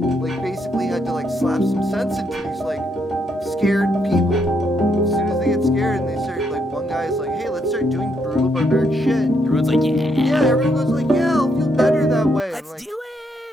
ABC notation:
X:1
M:3/4
L:1/16
Q:1/4=88
K:Cm
V:1 name="Felt piano"
g B g e g B g e B G, g e | g B g e g B g e B G, g e | g A g c g A g c A C, g c | g A g c g A g c A C, g c |
z2 [B,G]6 [EB]4 | [Ec]4 [Fd]4 [Ge]4 |]
V:2 name="Felt piano"
C,4 B,4 [CE]4- | [CE]12 | F,,4 A,4 C4- | C12 |
(3C,2 E,2 B,2 (3C2 B,2 E,2 (3B,2 E,2 C2 | (3C,2 E,2 B,2 (3C2 B,2 E,2 (3B,2 E,2 C2 |]